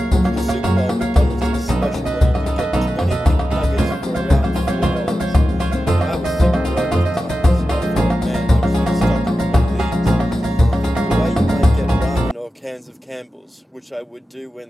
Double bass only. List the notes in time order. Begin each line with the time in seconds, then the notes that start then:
0.12 F#3
0.64 F#2
1.16 C2
1.69 B1
2.21 B2
2.73 B1
2.98 F2
3.26 D#2
3.51 C#2
3.78 C#2
4.31 C#3
4.83 C#2
5.35 D#2
5.87 F2
6.40 F3
6.92 F2
7.44 F3
7.97 A#1
8.49 A#2
9.02 A#1
9.54 A#2
10.06 A#1
10.59 A#2
11.12 A#1
11.37 F1
11.64 G#1
11.90 A#1
12.16 A#1